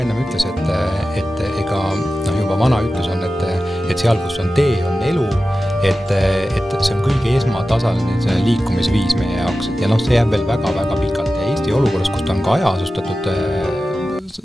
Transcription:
Already playing: A#1 A#2 F3 C4 F4 A#4 D5 A5 C6
0.27 A3
0.56 D#2 D#3 A#4 D5 G5 D6
0.87 D4
1.01 D#2
1.16 G4
1.46 D4
1.76 F4
1.91 G4
2.05 D#2 D4
2.35 G2 G4
2.65 D#2 A#3
2.94 F2 A4 F5 D#6
3.24 C4
3.39 F2
3.54 G4
3.83 C4
4.13 G4
4.43 F2 C4
4.73 G4
5.02 A3
5.31 G1 G2 A#4 D6, kick, closed hi-hat
5.62 D4, closed hi-hat
5.76 G1
5.91 F4, snare, closed hi-hat
6.06 G4
6.21 D4, kick, closed hi-hat
6.50 G4, kick, closed hi-hat
6.80 G1 D4, closed hi-hat
7.10 C2 G4, snare, closed hi-hat
7.40 A1 A#3, closed hi-hat
7.69 A#1 A#2 D4 A5 C6, kick, closed hi-hat
7.99 C4, closed hi-hat
8.14 A#1
8.29 F4, snare, closed hi-hat
8.58 A#3, kick, closed hi-hat
8.73 C4
8.88 F4, kick, closed hi-hat
9.18 A#1 C4, kick, closed hi-hat
9.48 F4, snare, closed hi-hat
9.78 A3, closed hi-hat
10.07 D#2 D#3 G4 A#5 D#6, kick, closed hi-hat
10.37 D4, closed hi-hat
10.51 D#2
10.67 G4, snare, closed hi-hat
10.97 D4, kick, closed hi-hat
11.26 G4, kick, closed hi-hat
11.55 D#2 C4, closed hi-hat
11.71 D4
11.85 G2 G4, snare, closed hi-hat
12.15 D#2 A#3, closed hi-hat
12.45 F3 G4 F5 A5
12.75 D#4
13.05 G4
13.34 D#4
13.64 D3 F#4 C5 D6
13.93 C4

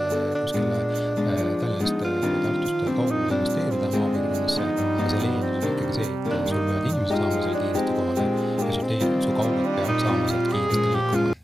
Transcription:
Already playing: D3 D4
0.10 B3 F#4 A4, shaker
0.31 D4, shaker
0.53 A#2 G#3 B3 D4, shaker
0.74 shaker
0.95 shaker
1.16 G#3 B3 D4, shaker
1.37 F3, shaker
1.58 shaker
1.80 G#3 B3 D4 D#4, shaker
2.01 F4, shaker
2.21 D#3 F3 G3 C4 D4, shaker
2.44 shaker
2.65 shaker
2.86 G3 C4 D4, shaker
3.07 A#2 D#4, shaker
3.28 G3 C4 D4, shaker
3.50 shaker
3.71 C4, shaker
3.91 D3 G#3 C4 F4, shaker
4.14 D4, shaker
4.34 shaker
4.55 F3 B3 D#4, shaker
4.77 G2 G3, shaker
4.98 F3 B3 D#4, shaker
5.19 B3, shaker
5.41 C4, shaker
5.61 C3 D#3 G3 A#3 D4, shaker
5.82 shaker
6.03 shaker
6.25 D#3 A#3, shaker
6.31 D4
6.46 G2, shaker
6.51 D#4
6.68 shaker
6.89 D4, shaker
7.10 G#3 D#4 G4, shaker
7.14 F4
7.30 F3 G#3, shaker
7.53 D4, shaker
7.74 G#3 C4 D#4 G4, shaker
7.95 shaker
8.16 A#2 G#3 D4 G4, shaker
8.37 shaker
8.57 G#3 D4 G4, shaker
8.62 A#3
8.80 C4, shaker
9.00 D#3 G3 C4 F4 G4 D#5, shaker
9.21 shaker
9.42 G3 C4 F4, shaker
9.64 D4, shaker
9.84 A#2 D#4, shaker
10.06 G3 C4 F4, shaker
10.27 F4, shaker
10.49 G#4, shaker
10.70 A#2 F3 G#3 A#3 C#4 F4 G#4 C#5, shaker
10.91 G4, shaker
11.12 G#3 C#4 F4, shaker

